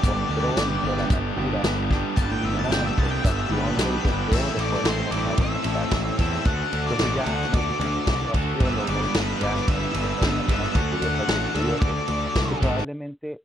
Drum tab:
CC |----------------|----------------|x---------------|----------------|
RD |----------------|----------------|--x-x-x-x-x-x-x-|x-x-x-x-x-x-x-x-|
HH |x---x---x---x---|x---x---x---x---|----------------|----------------|
SD |----o--o----o-o-|----o-------o-o-|---oo-------o--o|---oo--o----o---|
BD |o-------o-----o-|o-----o-o-----o-|o-------o---o-o-|o-------o---o-o-|

CC |----------------|----------------|
RD |x-x-x-x-x-x-x-x-|x-x-x-x-x-x-x-x-|
HH |----------------|----------------|
SD |---oo--o----o--o|----o-------o--o|
BD |o-------o---o-o-|o-------o---o-o-|